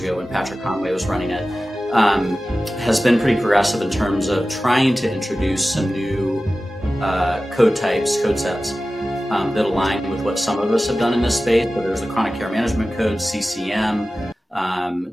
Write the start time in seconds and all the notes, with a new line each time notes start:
Already playing: G4 C5 E5
0.28 C2 C3 E4 G4 E5
0.65 C2 C3 E4
1.01 G#1 G#2 D#3 C4 D#4 C5 D#5 G#5, taiko
1.38 G#1 G#2 D#4
1.75 G#4 G#5
2.12 G#1 G#2 D#4
2.48 G#1 G#2 D#3 C4 F4 F5, taiko
2.84 G#1 G#2 D#4
3.21 G#1 G#2 G#4
3.57 G#1 G#2 D#4
3.93 G#1 G#2 D#3 C4 D#4 C5 D#5 G#5, taiko
4.29 G#1 G#2 D#4
4.66 C4 C5
5.02 G#1 G#2 D#4
5.37 G#1 G#2 D#3 C4, taiko
5.74 G#1 G#2 D#4, taiko mid
6.10 G#1 G#2 G#4, taiko low-mid
6.46 G#1 G#2 D#4, taiko low
6.82 C#2 C#3 G#3 C#4 C#5 F5 G#5, taiko
7.20 C#2 F4
7.56 G#4 G#5
7.94 C#2 F4
8.29 C#2 C#3 G#3 C#4 F4 F5, taiko
8.66 C#2 F4
9.02 C#2 G#4
9.38 C#2 F4
9.74 C#2 C#3 G#3 C#4 C#5 F5 G#5, taiko
10.11 C#2 F4
10.47 G#4 G#5
10.85 C#2 F4
11.21 C#2 C#3 G#3 C#4 F4 F5, taiko
11.58 C#2 F4
11.94 C#2 C#4 G#4 C#5
12.31 C#2 F4
12.67 F1 F2 C3 G#3 C4 C5 F5 G#5, taiko
13.05 F1 F2 F4
13.42 F4 F5
13.79 F1 F2 F4
14.15 F1 F2 C3 G#3 C4 D4 D5, taiko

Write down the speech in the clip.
ago when Patrick Conway was running it, um, has been pretty progressive in terms of trying to introduce some new uh, code types, code sets um, that align with what some of us have done in this space. So there's the chronic care management code, CCM. Um,